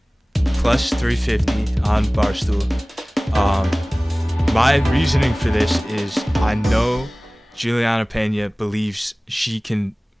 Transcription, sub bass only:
0.35 0.82 B1 loud
0.92 1.28 B1 medium
1.29 1.84 B1 medium
1.85 2.32 B1 loud
2.42 2.78 B1 medium
3.35 3.81 E2 loud
3.91 4.28 E2 medium
4.29 4.84 E2 medium
4.85 5.32 E2 loud
5.42 5.78 E2 medium
6.35 6.47 B1 medium
6.64 6.82 B1 loud

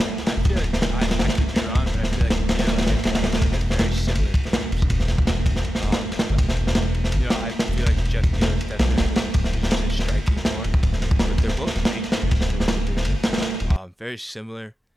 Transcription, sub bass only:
0.37 0.45 F1 loud
0.45 1.21 D1 loud
1.19 1.28 G1 medium
1.75 1.92 D1 medium
1.94 2.88 D1 loud
2.86 2.95 A1 loud
3.04 3.40 D1 medium
3.42 4.17 E1 loud
4.16 4.25 A1 medium
4.72 4.88 E1 medium
4.90 5.63 E1 loud
5.83 5.92 E1 medium
6.29 6.37 G1 loud
6.38 7.14 E1 loud
7.12 7.21 A1 medium
7.68 7.85 E1 medium
7.86 8.59 E1 loud
8.79 8.96 B1 loud
8.97 9.06 E1 medium
9.35 10.10 D1 loud
10.08 10.17 G1 medium
10.64 10.81 D1 medium
10.83 11.56 D1 loud
11.76 11.84 D1 medium
12.22 12.30 F1 loud
12.31 13.07 D1 loud
13.05 13.14 G1 medium
13.61 13.76 D1 medium

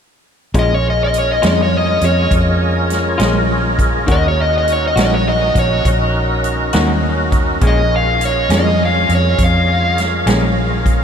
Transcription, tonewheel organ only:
0.54 4.05 C#4 medium
0.54 4.05 F4 medium
0.54 4.05 G#4 medium
0.54 4.05 A#4 medium
4.08 7.59 C#4 medium
4.08 7.59 D#4 medium
4.08 7.59 F#4 medium
4.08 7.59 A#4 medium
7.62 11.03 C#4 medium
7.62 11.03 F4 medium
7.62 11.03 G#4 medium
7.62 11.03 A#4 medium

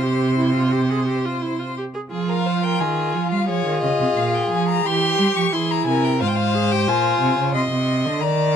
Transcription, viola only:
0.03 0.38 G4 medium
0.38 0.54 E4 medium
0.55 0.74 F4 medium
0.72 0.92 G4 medium
0.90 1.07 G#4 medium
1.08 1.27 G4 medium
1.25 1.44 F4 medium
1.42 1.61 E4 medium
1.59 1.77 F4 soft
1.77 1.84 G4 medium
1.94 2.01 G#4 medium
2.12 3.45 F4 medium
3.49 4.87 G#4 medium
4.85 5.54 G4 medium
5.53 6.20 E4 medium
6.21 6.56 F4 medium
6.54 6.73 G#4 medium
6.72 6.89 G4 medium
6.88 7.55 F4 medium

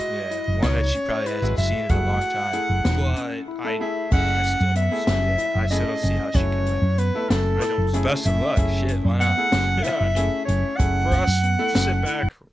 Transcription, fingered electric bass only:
0.48 0.61 F#1 medium
0.63 0.90 C#2 medium
1.42 1.56 G#1 medium
1.58 1.71 F#1 medium
1.90 2.17 F#1 medium
2.69 2.83 F#1 medium
2.85 3.12 E1 medium
4.12 4.53 F#1 medium
4.61 4.88 F#2 medium
5.07 5.35 F#1 medium
5.55 5.83 F#1 medium
6.04 6.17 F#1 medium
6.35 6.76 F#1 medium
6.82 7.09 F#2 medium
7.30 7.57 F#1 loud
7.78 8.05 F#1 medium
8.25 8.39 F#1 loud
8.57 8.98 F#1 medium
9.05 9.32 F#2 medium
9.52 9.80 F#1 loud
10.00 10.28 F#1 medium
10.48 10.62 F#1 medium
10.80 11.21 F#1 medium
11.27 11.55 F#2 medium
11.75 12.03 F#1 medium
12.23 12.29 F#1 medium

